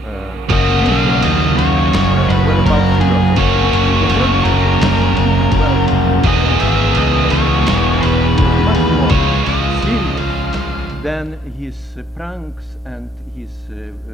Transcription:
0.49 0.84 F#1 medium
0.49 3.34 F#2 loud
0.49 3.35 C#3 medium
0.49 1.61 F#3 medium
0.49 1.60 A#3 medium
0.49 kick loud
0.49 ride medium
0.53 1.59 C#4 medium
0.53 1.57 F#4 medium
0.53 0.88 D#5 medium
0.86 1.21 B1 medium
0.86 1.23 F5 loud
0.86 ride medium
1.21 1.57 D#2 medium
1.21 1.57 D#5 medium
1.21 ride loud
1.57 1.92 D#2 loud
1.57 2.64 A#3 medium
1.57 2.64 C#4 medium
1.57 2.63 F#4 medium
1.57 2.31 C#5 medium
1.57 ride medium
1.61 2.64 F#3 medium
1.93 2.28 F#1 medium
1.93 snare loud
1.93 ride medium
2.28 2.64 F#1 medium
2.28 2.65 B4 medium
2.28 ride medium
2.65 3.00 F#1 medium
2.65 3.35 F#3 medium
2.65 3.36 A#3 medium
2.65 3.36 C#4 medium
2.65 3.00 A#4 medium
2.65 kick medium
2.65 ride loud
2.69 3.37 F#4 medium
3.00 3.36 F#2 medium
3.00 3.38 G#4 medium
3.00 ride medium
3.36 3.71 F#1 medium
3.36 6.22 F#2 medium
3.36 6.22 C#3 medium
3.36 4.43 F#3 medium
3.36 4.43 A#3 medium
3.36 4.44 C#4 medium
3.36 4.42 F#4 loud
3.36 4.48 C#5 medium
3.36 kick medium
3.36 ride medium
3.73 4.07 F#1 medium
3.73 ride medium
4.10 4.44 F#1 medium
4.10 ride medium
4.44 4.79 F#1 medium
4.44 5.49 F#3 medium
4.44 5.51 A#3 medium
4.44 5.50 C#4 medium
4.44 5.50 F#4 medium
4.44 5.84 A#4 medium
4.44 ride medium
4.81 5.15 F#1 medium
4.81 snare loud
4.81 ride medium
5.00 snare soft
5.17 5.52 F#1 medium
5.17 ride medium
5.50 5.87 F#1 medium
5.50 6.21 F#3 medium
5.50 6.22 A#3 medium
5.50 6.23 C#4 medium
5.50 kick medium
5.50 ride medium
5.55 6.23 F#4 medium
5.88 6.24 F1 medium
5.88 ride medium
6.22 6.59 E1 medium
6.22 7.28 E2 medium
6.22 7.29 B2 medium
6.22 7.29 E3 medium
6.22 7.31 G#3 medium
6.22 kick loud
6.22 ride medium
6.26 7.30 B3 loud
6.26 7.29 G#4 medium
6.26 6.60 D#5 medium
6.60 6.95 G#1 medium
6.60 6.97 E5 medium
6.60 ride medium
6.95 7.31 C#2 medium
6.95 7.31 D#5 medium
6.95 ride medium
7.30 7.66 C#2 medium
7.30 8.38 B2 medium
7.30 8.38 E3 medium
7.30 8.41 G#3 medium
7.30 8.37 B3 medium
7.30 8.42 G#4 medium
7.30 8.05 C#5 medium
7.30 ride medium
7.34 8.38 E2 medium
7.67 8.02 E1 medium
7.67 snare loud
7.67 ride loud
8.01 8.38 E1 medium
8.01 8.37 B4 medium
8.01 ride medium
8.38 8.74 E1 loud
8.38 9.09 E2 medium
8.38 9.09 B2 medium
8.38 9.10 E3 medium
8.38 9.12 G#3 medium
8.38 9.13 B4 medium
8.38 kick medium
8.38 ride loud
8.42 9.11 B3 medium
8.42 9.14 G#4 medium
8.75 9.10 D#2 medium
8.75 ride medium
9.10 9.46 C#2 medium
9.10 10.16 C#3 medium
9.10 10.17 F3 medium
9.10 10.18 G#3 medium
9.10 9.44 C#5 medium
9.10 kick medium
9.10 ride medium
9.14 10.18 C#4 medium
9.14 10.16 F4 medium
9.44 9.82 C#2 medium
9.44 10.20 D#5 medium
9.44 ride medium
9.82 10.17 C#2 medium
9.82 ride medium
10.17 10.54 C#2 medium
10.17 11.25 G#3 medium
10.17 11.25 C#4 medium
10.17 11.24 F4 medium
10.17 11.23 F5 medium
10.17 ride medium
10.22 11.24 C#3 medium
10.22 11.25 F3 medium
10.53 10.90 C#2 medium
10.53 snare loud
10.53 ride medium
10.90 11.26 C#2 medium
10.90 ride medium
11.25 11.61 C#2 medium
11.25 11.96 C#3 medium
11.25 11.96 F3 medium
11.25 11.97 G#3 medium
11.25 11.97 C#4 medium
11.25 11.98 F4 medium
11.25 kick medium
11.25 ride medium
11.61 11.98 G#2 medium
11.61 ride medium

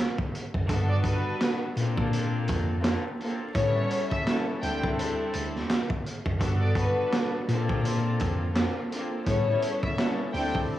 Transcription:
0.00 0.24 G3 loud
0.00 0.24 C4 loud
0.00 0.24 D4 loud
0.00 0.24 E4 loud
0.00 0.25 A4 loud
0.18 kick medium
0.35 closed hi-hat medium
0.54 0.66 F#2 medium
0.54 kick loud
0.67 1.15 G2 loud
0.67 1.68 G3 loud
0.67 1.68 B3 medium
0.67 1.69 D4 medium
0.67 1.69 F#4 loud
0.67 1.69 A4 loud
0.67 kick loud
0.67 closed hi-hat loud
0.89 1.03 D5 medium
1.04 1.58 B4 medium
1.04 kick medium
1.04 closed hi-hat medium
1.41 snare loud
1.41 clap medium
1.41 closed hi-hat medium
1.77 2.48 A#2 loud
1.77 2.77 A#3 loud
1.77 2.78 C4 medium
1.77 2.78 D4 loud
1.77 2.78 F4 loud
1.77 2.78 A4 loud
1.77 closed hi-hat medium
1.98 kick medium
2.13 closed hi-hat loud
2.48 2.95 F2 loud
2.48 kick medium
2.48 closed hi-hat medium
2.81 3.16 A#3 medium
2.81 3.16 C4 medium
2.81 3.16 D4 medium
2.81 3.16 F4 medium
2.81 3.16 A4 medium
2.81 snare loud
2.81 clap loud
2.81 closed hi-hat medium
3.20 3.53 A#3 medium
3.20 3.53 C4 medium
3.20 3.53 D4 medium
3.20 3.53 F4 medium
3.20 3.53 A4 medium
3.20 closed hi-hat medium
3.54 3.84 A2 loud
3.54 4.21 G3 loud
3.54 4.22 B3 medium
3.54 4.22 C#4 medium
3.54 4.22 E4 loud
3.54 4.22 A4 loud
3.54 4.08 C#5 loud
3.54 kick loud
3.54 closed hi-hat loud
3.91 closed hi-hat medium
4.11 4.24 E5 medium
4.11 kick medium
4.25 4.60 G3 medium
4.25 4.62 B3 medium
4.25 4.62 C#4 medium
4.25 4.61 E4 medium
4.25 4.62 A4 loud
4.25 snare loud
4.25 clap medium
4.25 closed hi-hat medium
4.62 5.20 D2 loud
4.62 5.95 G3 loud
4.62 5.96 C4 loud
4.62 5.96 D4 loud
4.62 5.96 E4 loud
4.62 5.96 A4 loud
4.62 4.81 G5 loud
4.62 closed hi-hat medium
4.83 kick loud
4.99 closed hi-hat loud
5.33 5.63 D2 loud
5.33 closed hi-hat medium
5.56 snare soft
5.70 snare loud
5.70 clap loud
5.70 closed hi-hat medium
5.90 kick medium
6.06 closed hi-hat medium
6.26 6.38 F#2 loud
6.26 kick loud
6.39 6.87 G2 loud
6.39 7.40 G3 loud
6.39 7.40 B3 medium
6.39 7.40 D4 medium
6.39 7.40 F#4 loud
6.39 7.40 A4 loud
6.39 kick loud
6.39 closed hi-hat loud
6.61 6.74 D5 medium
6.75 7.30 B4 medium
6.75 kick medium
6.75 closed hi-hat medium
7.13 snare loud
7.13 clap medium
7.13 closed hi-hat medium
7.48 8.19 A#2 loud
7.48 8.49 A#3 loud
7.48 8.49 C4 medium
7.48 8.49 D4 loud
7.48 8.49 F4 loud
7.48 8.50 A4 loud
7.48 closed hi-hat medium
7.69 kick medium
7.85 closed hi-hat loud
8.19 8.66 F2 loud
8.19 kick loud
8.19 closed hi-hat medium
8.53 8.87 A#3 medium
8.53 8.87 C4 medium
8.53 8.87 D4 medium
8.53 8.88 F4 medium
8.53 8.88 A4 medium
8.53 snare loud
8.53 clap loud
8.53 closed hi-hat medium
8.91 9.24 A#3 medium
8.91 9.24 C4 medium
8.91 9.25 D4 medium
8.91 9.25 F4 medium
8.91 9.25 A4 medium
8.91 closed hi-hat medium
9.26 9.56 A2 loud
9.26 9.93 G3 loud
9.26 9.93 B3 medium
9.26 9.93 C#4 medium
9.26 9.93 E4 medium
9.26 9.94 A4 loud
9.26 9.80 C#5 loud
9.26 kick loud
9.26 closed hi-hat loud
9.62 closed hi-hat medium
9.83 9.96 E5 medium
9.83 kick medium
9.97 10.32 G3 medium
9.97 10.33 B3 medium
9.97 10.33 C#4 medium
9.97 10.33 E4 medium
9.97 10.33 A4 loud
9.97 snare loud
9.97 clap loud
9.97 closed hi-hat medium
10.33 10.63 D2 medium
10.33 10.69 G3 loud
10.33 10.69 C4 medium
10.33 10.69 D4 loud
10.33 10.69 E4 medium
10.33 10.70 A4 loud
10.33 10.53 G5 loud
10.33 open hi-hat medium
10.55 kick medium

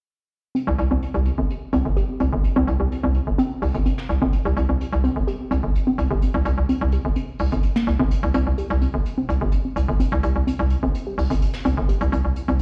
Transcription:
0.55 0.61 C4 medium
0.55 closed hi-hat medium
0.67 0.76 C2 medium
0.67 closed hi-hat soft
0.78 0.88 C2 loud
0.78 closed hi-hat medium
0.91 0.99 C2 medium
0.91 0.96 C4 loud
1.02 closed hi-hat medium
1.14 1.31 C2 medium
1.14 1.22 G4 medium
1.14 closed hi-hat soft
1.25 closed hi-hat medium
1.38 1.46 G1 medium
1.38 1.43 C4 medium
1.50 closed hi-hat medium
1.73 1.82 C2 medium
1.73 1.79 C4 loud
1.73 closed hi-hat medium
1.85 2.02 G1 medium
1.97 2.05 G4 medium
1.97 closed hi-hat medium
2.20 2.29 C2 medium
2.20 2.26 C4 medium
2.20 closed hi-hat medium
2.33 2.50 G1 medium
2.44 closed hi-hat medium
2.56 2.64 C2 medium
2.56 2.61 C4 loud
2.67 2.77 C2 medium
2.67 closed hi-hat medium
2.80 2.88 C2 medium
2.80 2.88 G4 medium
2.92 closed hi-hat medium
3.03 3.21 C2 medium
3.03 3.09 C4 medium
3.14 closed hi-hat medium
3.27 3.35 G1 medium
3.38 3.44 C4 loud
3.38 closed hi-hat medium
3.62 3.71 C2 medium
3.62 3.70 G4 medium
3.62 open hi-hat medium
3.74 3.91 G1 medium
3.74 closed hi-hat soft
3.86 3.91 C4 medium
3.86 closed hi-hat medium
3.98 snare soft
4.09 4.18 C2 medium
4.09 closed hi-hat medium
4.22 4.39 G1 medium
4.22 4.27 C4 loud
4.33 closed hi-hat medium
4.45 4.54 C2 medium
4.45 4.53 G4 medium
4.45 closed hi-hat soft
4.57 4.66 C2 loud
4.57 closed hi-hat medium
4.69 4.77 C2 medium
4.69 4.74 C4 medium
4.81 closed hi-hat medium
4.93 5.10 C2 medium
4.93 closed hi-hat soft
5.04 5.09 C4 loud
5.04 closed hi-hat medium
5.16 5.24 G1 medium
5.27 5.36 G4 medium
5.27 closed hi-hat medium
5.51 5.60 C2 medium
5.51 5.57 C4 medium
5.51 closed hi-hat medium
5.63 5.80 G1 medium
5.75 closed hi-hat medium
5.87 5.92 C4 loud
5.98 6.07 C2 medium
5.98 closed hi-hat medium
6.11 6.28 G1 medium
6.11 6.18 G4 medium
6.22 closed hi-hat medium
6.34 6.43 C2 loud
6.34 6.39 C4 medium
6.45 6.55 C2 loud
6.45 closed hi-hat medium
6.58 6.66 C2 medium
6.69 6.75 C4 loud
6.69 closed hi-hat medium
6.81 6.98 C2 medium
6.92 7.01 G4 medium
6.92 closed hi-hat medium
7.05 7.13 G1 medium
7.16 7.22 C4 medium
7.16 closed hi-hat medium
7.39 7.49 C2 medium
7.39 open hi-hat medium
7.52 7.69 G1 medium
7.52 7.57 C4 medium
7.52 closed hi-hat soft
7.63 closed hi-hat medium
7.76 7.81 A#3 loud
7.76 snare medium
7.87 7.96 C2 medium
7.87 closed hi-hat medium
8.00 8.17 G1 medium
8.00 8.07 C4 loud
8.11 closed hi-hat medium
8.23 8.31 C2 medium
8.23 closed hi-hat soft
8.34 8.43 C2 loud
8.34 8.40 C4 medium
8.34 closed hi-hat medium
8.47 8.55 C2 medium
8.58 8.66 G4 medium
8.58 closed hi-hat medium
8.70 8.87 C2 loud
8.70 closed hi-hat soft
8.81 8.87 C4 medium
8.81 closed hi-hat medium
8.94 9.02 G1 medium
9.05 closed hi-hat medium
9.18 9.23 C4 loud
9.29 9.38 C2 medium
9.29 closed hi-hat medium
9.41 9.58 G1 medium
9.41 9.49 G4 medium
9.52 closed hi-hat medium
9.65 9.70 C4 medium
9.76 9.85 C2 medium
9.76 closed hi-hat medium
9.88 10.06 G1 medium
10.00 10.05 C4 loud
10.00 closed hi-hat medium
10.12 10.20 C2 loud
10.23 10.32 C2 medium
10.23 10.32 G4 medium
10.23 closed hi-hat medium
10.36 10.44 C2 medium
10.47 10.53 C4 medium
10.47 closed hi-hat medium
10.59 10.76 C2 medium
10.70 closed hi-hat medium
10.83 10.91 G1 medium
10.83 10.88 C4 loud
10.95 closed hi-hat medium
11.07 11.14 G4 medium
11.18 11.27 C2 medium
11.18 open hi-hat medium
11.30 11.47 G1 medium
11.30 11.35 C4 medium
11.30 closed hi-hat soft
11.42 closed hi-hat medium
11.54 snare soft
11.65 11.74 C2 medium
11.65 11.71 C4 loud
11.65 closed hi-hat medium
11.77 11.94 G1 medium
11.89 11.97 G4 medium
11.89 closed hi-hat medium
12.01 12.09 C2 loud
12.01 closed hi-hat soft
12.12 12.21 C2 loud
12.12 12.18 C4 medium
12.12 closed hi-hat medium
12.25 12.33 C2 medium
12.36 closed hi-hat medium
12.48 12.62 C2 medium
12.48 12.53 C4 loud
12.48 closed hi-hat soft

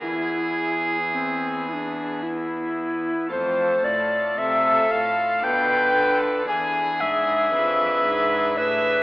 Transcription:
0.00 3.07 E2 soft
0.00 3.25 B3 soft
0.00 3.26 E4 soft
0.00 0.98 E4 medium
0.00 2.18 G#4 medium
1.13 1.70 C4 medium
1.69 1.74 E4 soft
1.73 2.24 D4 medium
2.23 3.30 E4 medium
3.27 5.38 A3 soft
3.27 5.38 F4 soft
3.27 5.39 A4 soft
3.27 3.86 C5 medium
3.32 3.81 F2 soft
3.32 3.81 F2 medium
3.84 4.33 A2 medium
3.84 4.37 A2 medium
3.84 4.40 D5 medium
4.37 4.87 C3 soft
4.37 4.90 C3 medium
4.37 5.45 A4 medium
4.37 4.93 E5 medium
4.91 5.40 A2 soft
4.91 5.43 A2 medium
4.91 5.45 F5 medium
5.39 6.43 D4 soft
5.39 6.44 F4 soft
5.39 6.45 A4 soft
5.39 6.48 B4 medium
5.44 5.92 B2 soft
5.44 5.95 B2 medium
5.44 6.18 G5 medium
5.96 6.47 D3 medium
5.96 6.45 D3 soft
6.45 7.02 E2 medium
6.45 9.02 D4 soft
6.45 9.02 E4 soft
6.45 9.02 G#4 soft
6.45 7.51 G#4 medium
6.45 7.02 G#5 medium
6.49 6.97 E2 soft
7.01 7.53 G#2 medium
7.01 7.50 G#2 medium
7.01 8.59 E5 medium
7.53 8.02 F2 soft
7.53 8.05 F2 medium
7.53 8.56 B4 medium
8.05 8.59 G#2 medium
8.05 8.54 G#2 medium
8.57 9.02 A2 medium
8.57 9.02 B4 medium
8.57 9.02 E5 medium

